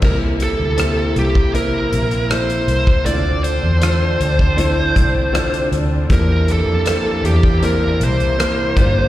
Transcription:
<<
  \new Staff \with { instrumentName = "Lead electric guitar" } { \time 4/4 \key c \mixolydian \tempo 4 = 79 bes'8 a'4 g'8 bes'4 c''4 | d''8 c''2. r8 | bes'8 a'4 g'8 bes'8 c''4. | }
  \new Staff \with { instrumentName = "Grand piano" } { \time 4/4 \key c \mixolydian << { a'16 r2. r8. | r1 | r1 | } \\ { <bes c' e' g'>4 <bes c' e' g'>4 <bes c' e' bes'>4 <bes c' e' a'>4 | <a c' d' e' f'>4 <a c' d' f'>4 <a c' d' e'>4 <a c' d' f'>4 | <bes c' e' g'>4 <bes c' e' g'>4 <bes c' e' g'>4 <bes c' e' bes'>8 <bes d' f' g'>8 | } >> }
  \new Staff \with { instrumentName = "Grand piano" } { \clef bass \time 4/4 \key c \mixolydian c4. r2 r8 | d4. r2 r8 | e4. r2 g,8 | }
  \new Staff \with { instrumentName = "String section" } { \time 4/4 \key c \mixolydian <c bes e'>1 | <d c' d'>1 | <e bes d'>2.~ <e bes d'>8 <g bes f'>8 | }
  \new Staff \with { instrumentName = "Fingered electric bass" } { \clef bass \time 4/4 \key c \mixolydian c,8. d,8. c,4 bes,,4 c,8 | d,8. e,8. d,4 c,4 d,8 | e,8. f,8. e,4 c,4 g,,8 | }
  \new DrumStaff \with { instrumentName = "Drums" } \drummode { \time 4/4 <cymc bd>8 hh8 <hh ss>8 hh16 bd16 hh8 hh16 hh16 <hh ss>16 hh16 hh16 bd16 | hh8 hh8 <hh ss>8 hh16 bd16 hh8 <hh bd>8 <hh ss>16 hh16 hh8 | <hh bd>8 hh8 <hh ss>8 hh16 bd16 hh8 hh16 hh16 <hh ss>8 <hh bd>8 | }
>>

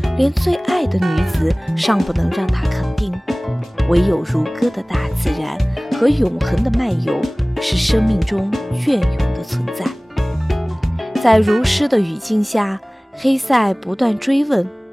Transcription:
<<
  \new Staff \with { instrumentName = "Hollow-body jazz guitar" } { \time 4/4 \key b \mixolydian \tempo 4 = 92 <fis' gis' e''>16 r8 <fis' gis' e''>16 <fis' gis' e''>16 r8 <fis' gis' d''>16 r8. <fis' gis' d''>16 r8 <fis' gis' d''>16 r16 | <dis' a' cis''>8 r8 <dis' a' cis''>16 r8 <dis' a' cis''>16 <dis' a' cis''>16 r8 <dis' a' cis''>16 r8 <dis' a' cis''>16 r16 | <dis' a' dis''>16 r8 <dis' a' dis''>16 <dis' a' dis''>16 r8 <dis' a' cis''>16 r8. <dis' a' cis''>16 r8 <dis' a' cis''>16 r16 | <dis' a' cis''>8 r8 <dis' a' cis''>16 r8 <dis' a' cis''>16 <dis' a' cis''>16 r8 <dis' a' cis''>16 r8 <dis' a' cis''>16 r16 |
<fis' gis' e''>16 r8 <fis' gis' e''>16 <fis' gis' e''>16 r8 <fis' gis' d''>16 r2 | }
  \new Staff \with { instrumentName = "Baritone saxophone" } { \time 4/4 \key b \mixolydian r4. fis'8. r4. r16 | r1 | r1 | r1 |
r4. fis'16 r2 r16 | }
  \new Staff \with { instrumentName = "Fingered electric bass" } { \clef bass \time 4/4 \key b \mixolydian e,8 e,16 r8 fis,16 r16 fis,16 e,16 r16 e16 r8 e,16 r16 ais,,16 | b,,8 r8. b,16 r16 b,,16 b,,16 r16 b,16 r8. b,,16 ais,,16 | r8 b,,16 r8 a,,16 r16 b,,16 b,,16 r16 b,16 r8 b,,16 r16 ais,,16 | b,,8 r8. b,16 r16 b,,16 b,,16 r16 b,16 r8. b,,16 dis,16 |
e,8 e,16 r8 fis,16 r16 fis,16 r2 | }
  \new DrumStaff \with { instrumentName = "Drums" } \drummode { \time 4/4 <hh bd>16 sn16 <hh bd>8 <hh sn>8 hh16 bd16 <hh bd>16 bd16 hh8 <hh sn>16 bd16 hh16 bd16 | <hh bd>16 sn16 <hh bd>8 <hh sn>8 <hh sn>16 bd16 <hh bd>8 hh8 <hh sn>8 <hho bd>8 | <hh bd>16 sn16 <hh bd>8 <hh sn>8 hh16 bd16 <hh bd>16 bd16 hh8 <hh sn>16 bd16 hho16 bd16 | <hh bd>16 sn16 <hh bd>8 <hh sn>8 hh16 bd16 <hh bd>8 hh8 <hh sn>8 <hho bd>8 |
<hh bd>16 sn16 <hh bd>8 <hh sn>8 hh16 bd16 r4 r4 | }
>>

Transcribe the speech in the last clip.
连最爱的女子尚不能让他肯定，唯有如歌的大自然和永恒的漫游是生命中隽永的存在。在如诗的语境下，黑塞不断追问、